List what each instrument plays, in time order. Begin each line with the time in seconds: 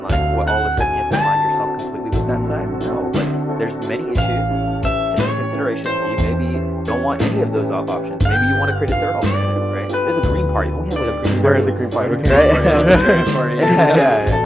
0.09 fingered electric bass D2, tonewheel organ C4 D4 F#4 A4, upright piano E4 F#4 A4 C5, kick, closed hi-hat
0.13 clean electric guitar F5
0.43 upright piano E4 F#4 A4 C5
0.48 clean electric guitar F#5
0.77 upright piano E4 F#4 A4 C5, clean electric guitar G#5, kick, closed hi-hat
1.10 fingered electric bass D3, upright piano E4 F#4 A4 B4, clean electric guitar A5, snare, closed hi-hat
1.44 upright piano E4 F#4 A4 C5
1.78 upright piano E4 F#4 A4 C5, closed hi-hat
2.12 fingered electric bass A1, upright piano E4 F#4 A4 C5, kick, closed hi-hat
2.47 upright piano E4 F#4 A4 C5
2.80 upright piano E4 F#4 A4 C5, closed hi-hat
3.13 fingered electric bass D3, upright piano E4 F#4 A4 C5, snare, closed hi-hat
3.48 upright piano E4 F#4 A4 C5
3.82 upright piano E4 F#4 A4 C5, closed hi-hat
4.15 fingered electric bass A1, tonewheel organ E3 C#4 G4 A4, upright piano C#4 E4 G4 B4, clean electric guitar F5, kick, closed hi-hat
4.50 upright piano C#4 E4 G4 C#5
4.83 upright piano C#4 E4 G4 B4, clean electric guitar E5, kick, closed hi-hat
5.17 fingered electric bass A2, upright piano C#4 E4 G4 C#5, clean electric guitar C#5, snare, closed hi-hat
5.52 upright piano C#4 E4 G4 B4
5.84 upright piano C#4 E4 G4 B4, clean electric guitar C5, closed hi-hat
6.18 fingered electric bass E2, upright piano C#4 E4 G4 B4, kick, closed hi-hat
6.54 upright piano C#4 E4 G4 B4
6.85 upright piano C#4 E4 G4 B4, clean electric guitar C#5, closed hi-hat
7.19 fingered electric bass A2, upright piano C#4 E4 G4 B4, snare, closed hi-hat
7.55 upright piano C#4 E4 G4 B4
7.87 upright piano C#4 E4 G4 B4, closed hi-hat
8.20 fingered electric bass G1, tonewheel organ B3 D4 F4 G4, upright piano D4 F4 A4 B4, kick, closed hi-hat
8.25 clean electric guitar G5
8.55 upright piano D4 F4 A4 B4
8.76 clean electric guitar F5
8.87 upright piano D4 F4 A4 B4, kick, closed hi-hat
8.92 clean electric guitar F5
9.21 fingered electric bass G2, upright piano D4 F4 A4 B4, snare, closed hi-hat
9.26 clean electric guitar D5
9.55 upright piano D4 F4 A4 B4
9.89 upright piano D4 F4 A4 B4, closed hi-hat
9.94 clean electric guitar B4
10.23 fingered electric bass D2, upright piano D4 F4 A4 B4, kick, closed hi-hat
10.57 upright piano D4 F4 A4 B4
10.91 upright piano D4 F4 A4 B4, closed hi-hat
10.96 clean electric guitar D5
11.24 fingered electric bass G2, upright piano D4 F4 A4 B4, snare, closed hi-hat
11.57 upright piano D4 F4 A4 B4
11.91 upright piano D4 F4 A4 D5, closed hi-hat
12.25 fingered electric bass D2, tonewheel organ C#3 A#3 D#4 G4, upright piano E4 F#4 A4 C5, kick, closed hi-hat
12.30 clean electric guitar D5
12.59 tonewheel organ A3 C4 D4 F#4, upright piano E4 F#4 A4 C5
12.92 upright piano E4 F#4 A4 C5, kick, closed hi-hat
12.96 clean electric guitar C5
13.26 fingered electric bass D3, upright piano E4 F#4 A4 D5, snare, closed hi-hat
13.60 upright piano E4 F#4 A4 C5, clean electric guitar A4
13.93 upright piano E4 F#4 A4 C5, closed hi-hat
13.98 clean electric guitar G#4
14.27 fingered electric bass A1, upright piano E4 F#4 A4 D5, kick, closed hi-hat
14.32 clean electric guitar A4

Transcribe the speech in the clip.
like what all of a sudden you have to align yourself completely with that side no like there's many issues take a consideration you maybe don't want any of those options maybe you want to create a third alternative right there's a green party don't we have like a green There party There is a Green Party. Green Right? Party, Libertarian Party. yeah, yeah,